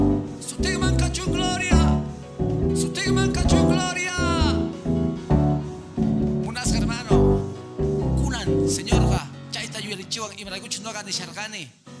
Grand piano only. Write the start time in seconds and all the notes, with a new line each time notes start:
Already playing: G1 G2 D3 A3 B3 G4
0.58 D2 D3 A3 B3 G4
0.81 C2 C3 G3 B3 E4
1.26 G1 G2 C3 G3 B3 E4
1.71 D2 D3 F#3 A3 F#4
2.39 A1 A2 D3 F#3 A3 F#4
2.61 E2 E3 G3 B3 G4
3.06 B1 B2 E3 G3 B3 G4
3.34 C#2
3.39 D2
3.45 D#2
3.50 E2 D3 E3 G3 C4 E4
4.18 E2 D3 E3 G3 C4 E4
4.40 E2 C#3 E3 G3 A3 E4
4.85 E2 C#3 E3 G3 A3 E4
5.30 D2 D3 F#3 A3 F#4
5.97 A1 A2 D3 F#3 A3 F#4
6.20 D2 D3 F#3 A3 F#4
6.65 A1 A2 D3 F#3 A3 F#4
7.10 G1 G2 D3 G3 B3 G4
7.78 D2 D3 G3 B3 G4
8.01 C2 C3 E3 G3 C4 G4
8.46 G1 G2 E3 G3 C4 G4
8.92 B1 B2 D#3 A3 B3 F#4